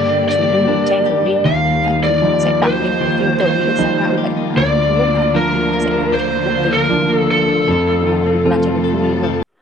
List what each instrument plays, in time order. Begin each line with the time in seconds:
Already playing: grand piano G2 D3 G3 A#3, clean electric guitar G2 D4 G4, string section D3 G3 A#3 G4, lead electric guitar D5
0.09 clean electric guitar A#3
0.28 clean electric guitar D4, lead electric guitar D5
0.48 clean electric guitar A#3
0.67 grand piano G3 A#3 D4, clean electric guitar D4
0.86 clean electric guitar A#3
1.06 clean electric guitar G4
1.26 clean electric guitar D4
1.44 grand piano D#2, string section D#3 A#3 F4, clean electric guitar D#3 G4, lead electric guitar F5
1.65 clean electric guitar A#3
1.84 clean electric guitar D#4
2.04 clean electric guitar A#3, lead electric guitar D5
2.22 grand piano F3 G3 D#4, clean electric guitar D#4
2.43 clean electric guitar A#3
2.62 clean electric guitar G4, lead electric guitar C5
2.82 clean electric guitar D#4
3.01 clean electric guitar D#3 G4
3.20 clean electric guitar A#3
3.40 clean electric guitar D#4, lead electric guitar C5
3.59 clean electric guitar A#3
3.78 grand piano F3 G3 D#4, clean electric guitar D#4
3.98 clean electric guitar A#3
4.18 clean electric guitar G4
4.37 clean electric guitar D#4
4.56 grand piano D2, string section D3 F3, clean electric guitar D3 A#4, lead electric guitar D5
4.76 clean electric guitar A#3
4.96 clean electric guitar D4
5.15 clean electric guitar A#3
5.34 grand piano F3 A#3 D4, clean electric guitar D4, lead electric guitar A#4
5.54 clean electric guitar A#3
5.73 clean electric guitar A#4
5.92 clean electric guitar D4
6.12 clean electric guitar D3 A#4, lead electric guitar C5
6.32 clean electric guitar A#3
6.51 clean electric guitar D4
6.70 clean electric guitar A#3, lead electric guitar A#4
6.89 grand piano F3 A#3 D4, clean electric guitar D4
7.09 clean electric guitar A#3
7.15 lead electric guitar A4
7.31 lead electric guitar A4
7.48 clean electric guitar D4
7.68 grand piano F2, string section C3 A3 A4, clean electric guitar F3 A4
7.87 clean electric guitar C4
8.07 clean electric guitar F4
8.26 clean electric guitar C4
8.45 grand piano F3 A3 C4, clean electric guitar F4
8.65 clean electric guitar C4
8.84 clean electric guitar A4
9.04 clean electric guitar F4
9.23 clean electric guitar F3 A4